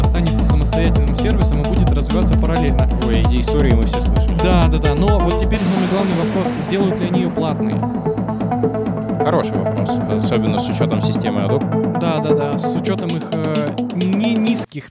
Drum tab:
HH |xxoxxxoxxxoxxxox|xxoxxxoxxxoxxxox|xxoxxxoxxxoxxxox|----------------|
T2 |-o-o-o-o-o-o-o-o|-o-o-o-o-o-o-o-o|-o-o-o-o-o-o-o-o|-o-o-o-o-o-o-o-o|
BD |o---o---o---o---|o---o---o---o---|o---o---o-o-o---|----------------|

HH |----------------|----------------|----------------|xxoxxxoxxxoxxxox|
T2 |-o-o-o-o-o-o-o-o|-o-o-o-o-o-o-o-o|-o-o-o-o-o-o-o-o|-o-o-o-o-o-o-o-o|
BD |----------------|----------------|----------------|----------------|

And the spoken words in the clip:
останется самостоятельным сервисом и будет развиваться параллельно. Ой, эти истории мы все слышали. Да, да, да. Но вот теперь самый главный вопрос, сделают ли они ее платной? Хороший вопрос, особенно с учетом системы Adobe. Да, да, да, с учетом их э, не низких